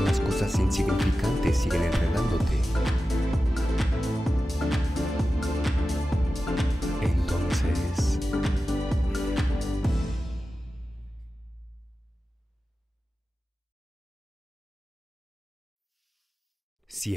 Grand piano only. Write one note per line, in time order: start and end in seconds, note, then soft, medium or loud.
0.19 0.41 F3 loud
0.19 0.41 A3 medium
0.19 0.41 C4 medium
0.19 0.41 D4 loud
0.54 0.86 D3 medium
0.54 0.86 G3 medium
0.54 0.86 B3 medium
0.54 0.87 D4 medium
0.88 1.10 D3 loud
0.88 1.11 G3 medium
0.88 1.11 B3 medium
0.88 1.11 D4 loud
1.23 1.45 D3 loud
1.23 1.45 G3 medium
1.23 1.46 B3 medium
1.23 1.46 D4 loud
1.70 1.84 A3 medium
1.70 1.84 B3 medium
1.70 1.84 E4 medium
1.70 1.84 A4 medium
2.05 2.27 A3 loud
2.05 2.27 B3 medium
2.05 2.27 E4 medium
2.05 2.27 A4 loud
2.40 2.72 E3 medium
2.40 2.72 A3 medium
2.40 2.72 C4 medium
2.40 2.73 E4 medium
2.75 2.96 E3 medium
2.75 2.97 A3 medium
2.75 2.97 C4 medium
2.75 2.97 E4 loud
3.09 3.31 E3 medium
3.09 3.31 A3 medium
3.09 3.32 C4 medium
3.09 3.32 E4 loud
3.56 3.70 E3 medium
3.56 3.70 A3 medium
3.56 3.70 C4 medium
3.56 3.70 E4 medium
3.91 4.13 E3 medium
3.91 4.13 A3 medium
3.91 4.13 C4 medium
3.91 4.13 E4 loud
4.26 4.58 F3 medium
4.26 4.58 A3 medium
4.26 4.58 C4 medium
4.26 4.59 D4 medium
4.61 4.82 F3 loud
4.61 4.83 A3 medium
4.61 4.83 C4 medium
4.61 4.83 D4 loud
4.95 5.17 F3 medium
4.95 5.18 A3 medium
4.95 5.18 C4 medium
4.95 5.18 D4 loud
5.42 5.56 F3 medium
5.42 5.56 A3 medium
5.42 5.56 C4 medium
5.42 5.56 D4 medium
5.77 5.99 F3 loud
5.77 5.99 A3 medium
5.77 5.99 C4 medium
5.77 5.99 D4 loud
6.12 6.44 F3 medium
6.12 6.44 A3 medium
6.12 6.45 C4 medium
6.12 6.45 D4 medium
6.47 6.68 F3 loud
6.47 6.69 A3 medium
6.47 6.69 C4 medium
6.47 6.69 D4 loud
6.82 7.03 F3 medium
6.82 7.04 A3 medium
6.82 7.04 C4 medium
6.82 7.04 D4 loud
7.28 7.42 F3 medium
7.28 7.42 A3 medium
7.28 7.42 C4 medium
7.28 7.42 D4 medium
7.63 7.85 F3 medium
7.63 7.85 A3 medium
7.63 7.85 C4 medium
7.63 7.85 D4 loud
7.98 8.30 D3 medium
7.98 8.30 G3 medium
7.98 8.31 B3 medium
7.98 8.31 D4 medium
8.33 8.55 D3 loud
8.33 8.55 G3 medium
8.33 8.55 B3 medium
8.33 8.55 D4 loud
8.67 8.89 D3 medium
8.67 8.90 G3 medium
8.67 8.90 B3 medium
8.67 8.90 D4 loud
9.14 9.28 D3 medium
9.14 9.28 G3 medium
9.14 9.28 B3 medium
9.14 9.28 D4 medium
9.49 9.71 D3 medium
9.49 9.71 G3 medium
9.49 9.71 B3 medium
9.49 9.71 D4 loud
9.83 10.01 E3 medium
9.83 10.01 A3 medium
9.83 10.02 C4 medium
9.83 10.03 E4 medium